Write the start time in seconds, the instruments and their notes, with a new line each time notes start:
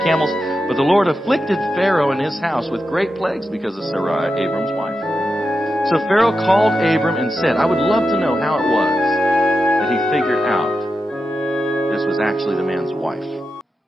Already playing: french horn F#3, clarinet C#5, flute B5
0.00 bassoon F#2, oboe B5
0.17 french horn A3
0.40 french horn C#4, flute A5, oboe A5
0.59 french horn D#4
0.81 french horn C#4
1.02 french horn A3
1.24 bassoon G#2, french horn D#3, flute G#5, oboe G#5
1.47 french horn G#3
1.69 french horn C4
1.89 french horn D#4
2.11 french horn C4
2.30 french horn G#3
2.50 bassoon D#2, french horn E3, clarinet C5
2.94 french horn F#3
3.37 french horn G#3
3.79 bassoon C#3, french horn E3, clarinet C#5, oboe E5, flute E5
4.01 french horn G#3
4.20 french horn C#4
4.40 french horn E4
4.61 french horn C#4
4.82 french horn G#3
5.02 bassoon G#2, french horn E3, flute A5, oboe A5
5.21 french horn G#3
5.41 french horn C#4, flute G#5
5.45 oboe G#5
5.62 french horn E4
5.83 french horn C#4
6.02 french horn G#3
6.20 bassoon A2, french horn E3, flute F#5, oboe F#5
6.40 french horn A3
6.59 french horn C#4
6.79 french horn E4
6.97 french horn C#4
7.17 french horn A3
7.37 bassoon E2, french horn E3, oboe E5, flute E5
7.55 french horn A3
7.75 french horn C#4
7.96 french horn E4
8.16 french horn C#4
8.36 french horn A3
8.56 bassoon F#2, french horn D#4, clarinet C#5, flute A5, oboe A5
8.97 flute G#5, oboe G#5
9.18 french horn E4
9.79 bassoon G#2, french horn F#4, clarinet C5, flute F#5, oboe F#5
10.21 oboe D#5, flute D#5
11.10 bassoon C#3, french horn E4, clarinet G#4, oboe C#5, flute C#5
12.49 french horn F#4
12.94 french horn E4
13.38 french horn G#4, flute C#6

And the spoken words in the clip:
camels. But the Lord afflicted Pharaoh and his house with great plagues because of Sarai, Abram's wife. So Pharaoh called Abram and said, I would love to know how it was that he figured out this was actually the man's wife.